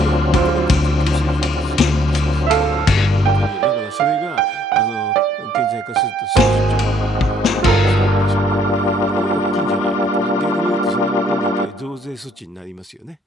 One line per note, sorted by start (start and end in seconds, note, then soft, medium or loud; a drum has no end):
0.00 0.66 D2 loud
0.00 2.84 F#3 medium
0.00 2.84 C4 medium
0.00 2.84 D4 medium
0.00 2.84 F4 medium
0.33 0.66 F#3 soft
0.33 0.67 C4 soft
0.33 0.67 F4 soft
0.33 kick medium
0.33 ride medium
0.69 1.74 D2 medium
0.69 kick loud
0.69 snare soft
0.69 ride medium
1.06 ride medium
1.43 ride medium
1.78 2.84 D2 medium
1.78 snare loud
1.78 ride medium
2.15 ride medium
2.46 2.85 A4 medium
2.46 2.51 E5 medium
2.51 2.87 F5 medium
2.51 ride medium
2.87 3.43 G1 loud
2.87 3.46 G3 medium
2.87 3.46 A#3 medium
2.87 3.46 D4 medium
2.87 3.46 F4 medium
2.87 kick loud
2.87 crash medium
2.87 ride medium
3.26 3.61 G5 medium
3.63 3.99 D5 medium
4.00 4.37 F5 medium
4.38 4.74 G5 medium
4.72 4.76 F#5 medium
4.76 5.14 G5 medium
5.16 5.54 D5 medium
5.55 5.94 F5 medium
5.96 6.36 G5 medium
6.35 7.61 G#1 loud
6.35 7.63 G#3 medium
6.35 7.60 A#3 soft
6.35 7.60 C4 soft
6.35 7.63 C4 medium
6.35 7.63 D#4 medium
6.35 7.61 F#4 soft
6.35 7.63 F#4 medium
6.35 6.75 C5 medium
6.35 6.77 G#5 medium
6.35 kick medium
6.35 snare loud
6.35 ride medium
6.79 ride medium
7.21 kick medium
7.44 snare medium
7.63 11.21 G1 loud
7.63 8.09 F#3 medium
7.63 8.07 G3 medium
7.63 8.09 B3 medium
7.63 8.09 D#4 medium
7.63 11.19 F4 medium
7.63 11.22 A4 medium
7.63 kick loud
7.63 crash medium
7.67 11.24 A#4 medium
8.08 11.65 G3 medium
8.08 11.65 A#3 medium
8.08 11.65 D4 medium
8.08 11.65 F4 medium